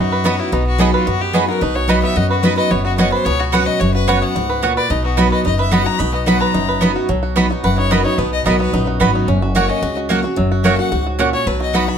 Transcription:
Already playing: F#2 B3 D#4 F#4 B4
0.00 F#4
0.12 B4
0.24 F#3 B3 D#4 F#4 D#5 B5
0.39 E4 F#4
0.52 B1 B2 B3 D#4
0.67 F#4
0.78 F#3 B3 D#4 F#4 G#4 D#5 B5
0.94 F4 B4
1.07 F#2 B3 F#4
1.21 F#4 G4
1.33 F#3 B3 D#4 F#4 G#4 B4 D#5 B5
1.49 F#4 A#4
1.61 B1 B2 D#4 B4
1.75 F#4 C#5
1.88 F#3 B3 D#4 F#4 B4 D#5 B5
2.03 B3 E5
2.16 F#2 F#4 D#5
2.30 F#4 B4
2.43 F#3 B3 D#4 F#4 B4 D#5 B5
2.57 B4 D#5
2.71 F#1 F#2 B3 C#5
2.85 F#4
2.98 F#3 B3 C#4 F#4 C#5 D#5 F#5
3.12 B4 C5
3.25 C#2 B2 B3 C#5
3.40 F#4
3.52 F#3 B3 C#4 F#4 B4 C#5 F#5
3.66 F#4 D#5
3.80 F#1 F#2 F#4 C#5
3.94 F#4 B4
4.07 F#3 B3 C#4 F#4 B4 C#5 F#5
4.22 B3 F#5
4.35 C#2 G#2 F#4
4.49 B4
4.62 A#2 B3 F#4 C#5 F#5
4.77 B4 D5
4.90 B1 B2 D#4 D#5
5.04 B3 F#4
5.17 F#3 B3 D#4 F#4 B4 D#5 B5
5.31 B4 D#5
5.45 F#1 F#2 D#4 D#5
5.59 B4 E5
5.71 F#3 B3 D#4 F#4 D#5 F#5 B5
5.86 F#4 A#5
5.99 B1 B2 D#4 B5
6.14 B3 D#5
6.26 F#3 B3 D#4 F#4 D#5 F#5 B5
6.41 B4 A#5
6.54 F#1 F#2 D#4
6.69 B4
6.81 F#3 B3 D#4 F#4 D#5 B5
6.96 F#4
7.09 B1 B2 F#3
7.23 F#4
7.36 F#3 B3 D#4 F#4 D#5 B5
7.50 D#4 F#4
7.64 F#1 F#2 B4 F#5
7.78 D#4 C#5
7.91 F#3 B3 D#4 F#4 A#4 D#5 B5
8.05 D#4 C#5
8.18 B1 B2 B3 B4
8.33 D#5
8.46 B1 F#3 B3 D#4 F#4 A#4 D#5 B5
8.60 B3 B4
8.73 A#1 F#2 D#4
8.87 F#4
9.00 G#1 F#3 B3 D#4 F#4 B4 D#5 B5
9.15 D#4
9.28 F#1 F#2 C#4
9.42 F#4
9.55 F#3 A#3 C#4 F#4 C#5 F#5
9.69 C#4 D#5
9.82 C#2 C#3 F#4
9.97 F#4
10.09 F#3 A#3 C#4 F#4 C#5 F#5
10.23 C#4 F#4
10.36 F#1 F#2 F#3
10.52 F#4
10.63 F#3 A#3 C#4 F#4 C#5 E5 F#5
10.78 F#4 F#5
10.92 C#2 G#2 F#4
11.07 F#4
11.19 A#2 A#3 C#4 F#4 C#5 F#5
11.33 F#4 C#5
11.46 B1 B2 F#3 B4
11.60 F#4 D#5
11.73 F#3 B3 D#4 F#4 D#5 F#5 B5
11.88 F#4 B5

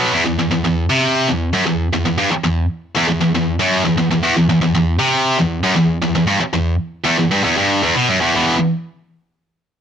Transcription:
Already playing: B2 F#3 B3
0.14 E2
0.26 E2
0.39 E2
0.51 E2
0.65 E2
0.90 C3
1.28 E2
1.53 F#2
1.66 E2
1.93 E2
2.06 E2
2.18 G2
2.31 muted distorted electric guitar stroke
2.44 E2
2.96 E2
3.08 E2
3.21 E2
3.35 E2
3.59 F#2
3.85 E2
3.98 E2
4.11 E2
4.23 E2
4.37 E2
4.49 E2
4.62 E2
4.75 E2
4.99 C3
5.39 E2
5.64 F#2
5.76 E2
6.02 E2
6.15 E2
6.27 G2
6.40 muted distorted electric guitar stroke
6.53 E2
7.05 E2
7.19 E2
7.31 G2
7.44 E2
7.58 G2
7.83 E2
7.95 B2
8.09 F#2
8.21 E2
8.35 E2 B2 E3

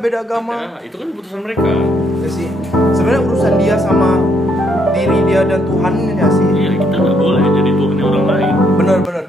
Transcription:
1.57 F2 C3 G3 E4 A4
2.73 F2 C3 G3 E4 A4
3.32 C5
3.38 C3 F3 D4 G4
3.52 D5
3.71 E5
3.90 F2 C3 G3 E4 A4
4.48 A5
4.59 G5
4.67 F5
4.78 E5
4.86 D5
4.96 C5
5.04 F2 C3 G3 E4
5.09 A4
5.69 D3 A3 F4 A4
6.21 G2 D3 F#3 B3 A4
6.80 D5
6.98 F#3 C#4 B4 C#5
7.19 B4
7.33 G2 D3
7.38 B3 F#4
7.44 A4
8.01 D3 A3 G4 B4
8.16 C#5
8.28 D5
8.42 F#5
8.50 G2 D3
8.55 F#3 B3
8.61 A4

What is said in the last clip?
beda agama. Ya, itu kan keputusan mereka. Ya sih. Sebenarnya urusan dia sama diri dia dan Tuhannya sih. Iya kita nggak boleh jadi tuhannya orang lain. Bener-bener